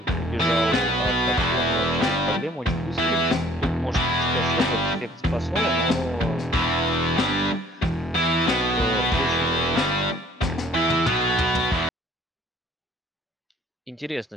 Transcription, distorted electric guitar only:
0.08 0.34 E2 medium
0.40 0.72 E3 medium
0.40 0.72 E4 loud
0.72 1.36 B2 medium
0.72 1.36 B3 medium
1.37 2.01 E2 medium
1.37 2.01 E3 loud
2.01 2.33 G2 medium
2.01 2.33 G3 loud
2.66 2.92 E2 medium
2.98 3.30 E3 medium
2.98 3.30 E4 medium
3.31 3.57 E2 medium
3.63 3.89 E2 medium
3.95 4.59 E2 medium
3.95 4.59 E3 loud
4.59 4.91 G2 medium
4.59 4.91 G3 loud
5.24 5.50 E2 medium
5.56 5.88 E3 medium
5.56 5.88 E4 loud
5.89 6.15 E2 medium
6.21 6.47 E2 medium
6.53 7.17 E2 loud
6.53 7.17 E3 medium
7.18 7.49 G2 loud
7.18 7.50 G3 loud
7.82 8.08 E2 medium
8.15 8.46 E3 loud
8.15 8.46 E4 loud
8.46 9.11 B2 loud
8.46 9.11 B3 loud
9.11 9.76 E2 medium
9.11 9.76 E3 loud
9.76 10.08 G2 medium
9.76 10.08 G3 loud
10.41 10.67 E2 medium
10.74 11.06 E3 loud
10.74 11.06 E4 loud
11.06 11.71 B2 medium
11.06 11.71 B3 medium
11.71 11.89 E2 medium
11.71 11.89 E3 medium

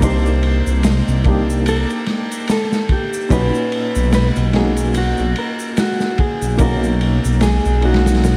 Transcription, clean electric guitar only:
0.04 1.68 C5 medium
1.69 2.51 A#4 medium
2.51 2.92 A4 medium
2.92 3.33 G4 medium
3.32 4.13 B4 medium
4.15 4.26 B4 medium
4.56 4.93 G#4 medium
4.98 5.35 F#4 medium
5.39 5.80 A#4 medium
5.80 6.21 F#4 medium
6.20 6.61 G#4 medium
6.61 7.39 A#4 medium
7.43 7.85 G#4 medium
7.85 8.37 F#4 medium

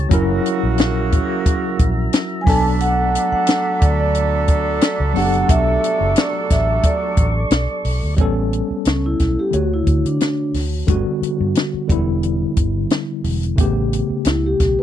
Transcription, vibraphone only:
2.41 2.47 G#5 medium
2.49 2.63 A5 loud
2.81 3.31 F#5 loud
3.33 3.83 F#5 medium
3.82 3.99 D5 medium
4.00 4.96 D5 medium
5.17 5.51 F#5 medium
5.50 6.13 E5 loud
6.18 6.52 D5 medium
6.52 6.86 E5 medium
6.86 7.82 D5 medium
8.88 9.06 C#4 medium
9.06 9.40 E4 medium
9.39 9.55 G4 medium
9.55 9.73 F#4 medium
9.74 10.04 E4 medium
10.06 10.52 D4 medium
14.28 14.45 E4 medium
14.46 14.80 G4 medium
14.79 14.83 B4 medium

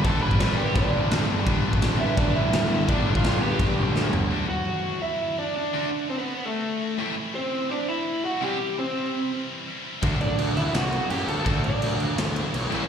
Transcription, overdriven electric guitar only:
0.05 0.21 A4 medium
0.05 0.21 A5 loud
0.22 0.55 B4 medium
0.22 0.59 B5 loud
0.57 0.73 G4 medium
0.57 0.76 G5 medium
0.75 1.25 D4 medium
0.75 1.25 D5 medium
2.00 2.17 E4 medium
2.00 2.18 E5 medium
2.17 2.34 D4 medium
2.17 2.34 D5 medium
2.35 2.85 E4 medium
2.35 2.90 E5 loud
2.89 3.13 D4 medium
2.89 3.13 D5 medium
3.16 3.40 F4 medium
3.16 3.41 F5 medium
3.41 4.09 G4 medium
3.41 4.09 G5 medium
4.48 4.98 F#4 medium
4.48 5.01 F#5 loud
5.02 5.36 E4 medium
5.02 5.35 E5 loud
5.38 5.55 D4 medium
5.38 5.55 D5 medium
5.56 6.06 D4 medium
5.56 6.09 D5 medium
6.10 6.18 C4 medium
6.10 6.17 C5 medium
6.18 6.44 B3 medium
6.18 6.46 B4 medium
6.45 6.96 A3 medium
6.45 6.95 A4 medium
7.35 7.68 C4 medium
7.35 7.72 C5 medium
7.71 7.87 D4 medium
7.71 7.88 D5 medium
7.88 8.21 E4 medium
7.88 8.25 E5 loud
8.24 8.41 F#4 medium
8.24 8.44 F#5 loud
8.43 8.76 G4 medium
8.43 8.79 G5 loud
8.78 9.28 C4 medium
8.78 9.28 C5 medium
10.21 10.54 D4 medium
10.21 10.54 D5 loud
10.57 10.74 E4 medium
10.57 10.75 E5 medium
10.74 11.08 F#4 medium
10.74 11.10 F#5 medium
11.10 11.27 G4 medium
11.10 11.28 G5 medium
11.28 11.62 A4 medium
11.28 11.65 A5 loud
11.63 12.14 D4 medium
11.63 12.14 D5 medium

